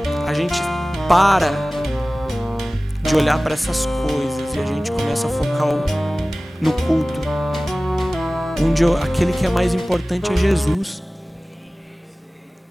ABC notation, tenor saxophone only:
X:1
M:4/4
L:1/8
Q:"Swing" 1/4=134
K:Ablyd
V:1 name="Tenor saxophone"
D2 F2 E2 D D | C2 B,2 z E2 z | C4 A, B,2 C | D2 E2 z _C =C2 |
D2 ^F2 =E2 D2 | C2 B,2 z A,3 |]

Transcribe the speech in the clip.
a gente para de olhar para essas coisas e a gente começa a focar no culto, onde aquele que é mais importante é Jesus.